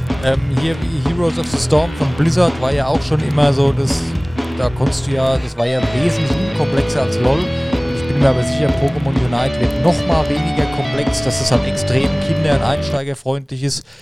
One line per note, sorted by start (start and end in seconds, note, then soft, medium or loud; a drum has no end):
0.07 0.31 E2 loud
0.07 0.31 B2 loud
0.07 0.32 E3 loud
0.07 kick loud
0.07 snare loud
0.07 ride medium
0.12 0.33 E1 loud
0.33 0.55 E2 medium
0.33 0.57 E2 medium
0.33 0.55 B2 medium
0.33 kick medium
0.33 ride medium
0.57 0.80 E1 loud
0.57 0.80 E2 medium
0.57 0.80 B2 medium
0.57 0.80 E3 loud
0.57 snare loud
0.57 ride medium
0.82 1.04 E1 medium
0.82 1.03 E2 medium
0.82 1.04 B2 medium
0.82 kick medium
0.82 ride medium
1.05 1.50 E1 medium
1.05 1.25 E2 medium
1.05 1.26 B2 medium
1.05 kick loud
1.05 snare loud
1.05 ride medium
1.26 1.48 E2 medium
1.26 1.48 B2 medium
1.26 1.51 E3 loud
1.26 ride medium
1.49 1.72 E2 medium
1.49 1.74 E2 medium
1.49 1.73 B2 loud
1.54 snare loud
1.54 ride medium
1.74 1.98 D2 medium
1.74 1.98 D3 medium
1.74 1.97 A3 loud
1.74 1.99 D4 loud
1.74 kick medium
1.78 ride medium
1.97 2.22 E1 loud
1.97 2.20 E2 loud
1.97 2.21 B2 loud
1.97 2.21 E3 loud
2.01 snare loud
2.01 ride loud
2.21 2.46 E1 medium
2.21 2.44 E2 medium
2.21 2.45 B2 medium
2.21 ride medium
2.46 2.92 E1 loud
2.46 2.69 E2 medium
2.46 2.69 B2 loud
2.46 2.70 E3 medium
2.46 snare loud
2.46 ride loud
2.70 2.93 E2 medium
2.70 2.92 B2 medium
2.70 kick loud
2.70 ride medium
2.94 3.18 E1 loud
2.94 3.16 E2 medium
2.94 3.17 B2 medium
2.94 kick loud
2.94 snare loud
2.94 ride loud
3.18 3.41 E1 loud
3.18 3.42 E2 medium
3.18 3.42 B2 loud
3.18 3.42 E3 medium
3.18 ride medium
3.42 3.65 E1 loud
3.42 3.64 E2 medium
3.42 3.64 B2 medium
3.42 snare loud
3.42 ride medium
3.65 3.90 E1 medium
3.65 3.86 E2 medium
3.65 3.87 B2 medium
3.65 kick medium
3.65 ride medium
3.87 4.10 E2 loud
3.87 4.10 B2 medium
3.87 4.12 E3 loud
3.87 snare loud
3.87 ride medium
3.91 4.14 E1 loud
3.91 kick loud
4.11 4.35 E2 medium
4.11 4.34 B2 medium
4.15 4.38 E2 loud
4.15 kick medium
4.15 ride medium
4.36 4.61 E1 medium
4.36 4.60 E2 medium
4.36 4.59 B2 medium
4.36 4.61 E3 medium
4.36 snare loud
4.36 ride loud
4.61 4.85 E1 medium
4.61 4.83 E2 medium
4.61 4.83 B2 medium
4.61 kick medium
4.61 ride medium
4.86 5.32 E1 medium
4.86 5.08 E2 medium
4.86 5.09 B2 medium
4.86 kick loud
4.86 snare loud
4.86 ride loud
5.09 5.32 E2 medium
5.09 5.33 B2 medium
5.09 5.33 E3 loud
5.09 ride medium
5.35 kick loud
5.35 crash loud
5.60 6.02 E5 medium
5.79 6.24 A2 loud
5.79 6.06 E3 loud
5.79 6.01 A3 loud
5.79 kick loud
5.79 snare loud
5.83 5.98 A1 medium
5.83 crash loud
5.83 crash medium
6.02 6.28 A3 medium
6.02 6.14 D5 medium
6.06 6.22 A1 medium
6.06 6.27 E3 medium
6.16 6.54 C#5 medium
6.25 6.71 A2 medium
6.25 6.52 E3 medium
6.25 6.48 A3 medium
6.30 6.46 A1 loud
6.30 kick loud
6.30 snare loud
6.30 crash medium
6.49 6.69 A1 medium
6.49 6.76 A3 medium
6.53 6.74 E3 medium
6.53 7.28 B4 loud
6.73 7.20 A2 medium
6.73 6.99 E3 loud
6.77 6.94 A2 medium
6.77 6.96 A3 loud
6.77 kick loud
6.77 snare loud
6.77 crash medium
6.98 7.17 F#2 loud
6.98 7.21 E3 medium
6.98 7.23 A3 medium
7.21 7.41 D2 loud
7.21 7.44 A2 medium
7.21 7.41 E3 medium
7.21 7.47 A3 medium
7.21 snare loud
7.21 crash medium
7.25 7.75 C#5 loud
7.25 kick loud
7.42 7.69 B2 medium
7.42 7.70 E3 medium
7.47 7.64 E1 loud
7.47 7.67 E2 medium
7.68 8.14 E2 loud
7.68 7.94 B2 loud
7.68 7.90 E3 loud
7.73 7.89 E1 loud
7.73 8.23 B4 loud
7.73 kick loud
7.73 snare loud
7.73 crash medium
7.91 8.18 E3 medium
7.96 8.13 E1 medium
7.96 8.17 B2 medium
8.15 8.61 E2 medium
8.15 8.43 B2 medium
8.19 8.37 E1 loud
8.19 8.38 E3 medium
8.19 8.89 E5 medium
8.19 kick loud
8.19 snare loud
8.19 crash medium
8.40 8.64 E3 medium
8.44 8.60 E1 medium
8.44 8.63 B2 medium
8.62 9.12 E2 medium
8.62 8.90 B2 loud
8.62 8.86 E3 loud
8.69 8.84 E2 loud
8.69 kick loud
8.69 snare loud
8.69 crash medium
8.87 9.15 E3 medium
8.92 9.08 D2 medium
8.92 9.14 B2 medium
9.13 9.32 B1 loud
9.13 9.37 E2 medium
9.13 9.38 B2 medium
9.13 9.36 E3 medium
9.13 kick loud
9.13 snare loud
9.13 crash medium
9.34 9.59 A3 medium
9.34 9.62 D4 loud
9.39 9.56 D2 medium
9.39 9.57 D3 medium
9.39 9.97 D5 medium
9.59 10.05 D3 loud
9.59 9.86 A3 loud
9.59 9.82 D4 loud
9.63 9.80 D2 loud
9.63 kick loud
9.63 snare loud
9.63 crash medium
9.82 10.10 D4 medium
9.87 10.04 D2 medium
9.87 10.07 A3 medium
9.99 10.36 D5 medium
10.07 10.54 D3 medium
10.07 10.33 A3 medium
10.11 10.28 D2 loud
10.11 10.29 D4 medium
10.11 kick loud
10.11 snare loud
10.11 crash medium
10.30 10.57 D4 medium
10.34 10.51 D2 medium
10.34 10.55 A3 medium
10.34 10.85 F#5 loud
10.55 11.02 D3 loud
10.55 10.82 A3 loud
10.55 10.78 D4 loud
10.55 snare loud
10.55 crash medium
10.60 10.76 D3 loud
10.60 kick loud
10.79 11.05 D4 medium
10.84 11.00 B2 loud
10.84 11.04 A3 medium
10.84 11.52 E5 medium
11.04 11.23 A1 medium
11.04 11.52 D3 medium
11.04 11.53 A3 loud
11.04 11.53 D4 medium
11.04 kick loud
11.04 snare loud
11.04 crash medium
11.31 11.47 F#1 medium
11.52 11.72 G1 loud
11.52 11.99 G2 medium
11.52 11.78 D3 medium
11.52 11.98 D5 loud
11.52 kick loud
11.52 snare loud
11.52 crash medium
11.58 11.75 G3 loud
11.76 11.95 G1 loud
11.76 12.00 D3 medium
11.76 12.03 G3 medium
12.00 12.49 G2 medium
12.00 12.29 D3 medium
12.00 12.97 D5 medium
12.00 snare loud
12.04 12.20 G1 loud
12.04 12.24 G3 medium
12.04 kick loud
12.04 crash medium
12.25 12.44 G1 medium
12.25 12.51 G3 medium
12.30 12.49 D3 medium
12.50 12.95 G2 loud
12.50 12.68 G2 loud
12.50 12.75 D3 loud
12.50 12.71 G3 loud
12.50 kick loud
12.50 snare loud
12.50 crash medium
12.72 12.91 E2 loud
12.72 12.97 G3 medium
12.76 12.97 D3 medium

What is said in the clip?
ähm, hier wie Heroes of the Storm von Blizzard war ja auch schon immer so, dass da konntest du ja, das war ja wesentlich unkomplexer als LOL Und ich bin mir aber sicher, Pokémon Unite wird noch mal weniger komplex, dass es halt extrem kinder- und einsteigerfreundlich ist.